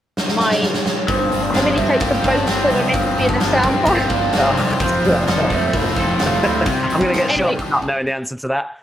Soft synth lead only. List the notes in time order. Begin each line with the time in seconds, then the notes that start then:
1.09 C5
1.42 D5
1.77 E5
2.00 F5
2.33 G5
2.68 E5
2.91 F5
3.28 A5
3.62 G5
3.84 F5
4.83 C5
5.18 D5
5.54 E5
5.77 F5
6.14 G5
6.25 F5
6.73 G5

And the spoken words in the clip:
My how many types of bounce are there meant to be in a samba? Oh, I don't know. I'm going to get shot Anyway. for not knowing the answer to that.